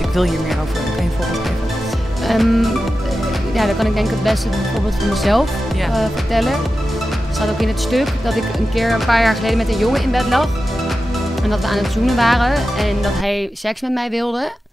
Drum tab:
CC |----------------|----------------|----------------|----------------|
RD |----------------|----------------|----------------|----------------|
HH |xxoxxxoxxxoxxxox|xxoxxxoxxxoxxxox|xxoxxxoxxxoxxxox|xxoxxxoxxxoxxxox|
CP |----x-------x---|----x-------x---|----x-------x---|----x-------x---|
BD |o---o---o---o---|o---o---o---o---|o---o---o---o---|o---o---o---o---|

CC |----------------|x---------------|----------------|
RD |----------------|x-x-x-x-x-x-x-x-|x-x-x-x-x-x-x-x-|
HH |xxoxxxoxxxoxxxox|xxoxxxoxxxoxxxox|xxoxxxoxxxoxxxox|
CP |----x-------x---|----x-------x---|----x-------x---|
BD |o---o---o---o---|o---o---o---o---|o---o---o---o---|